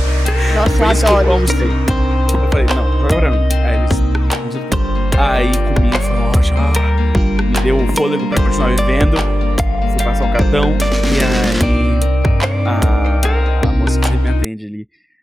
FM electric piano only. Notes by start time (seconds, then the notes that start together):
Already playing: C3 C4 D4 D#4 A#4
0.65 C3 C4 D4 D#4 A#4
1.47 C3 C4 D4 D#4 A#4
1.87 C3 C4 D4 D#4 A#4
3.90 C3 A#3 C4 D#4 A#4
4.71 G3 D4 F4 A4 A#4
7.15 G3 D4 F4 G4 A#4
7.96 G3 D4 F4 A#4 C5
8.36 G3 D4 F4 A4 A#4
10.38 G3 D4 F4 A4 A#4
11.19 G3 D4 F4 A4 C5
11.60 C3 C4 D4 D#4 A#4
13.62 C3 C4 D4 D#4 F4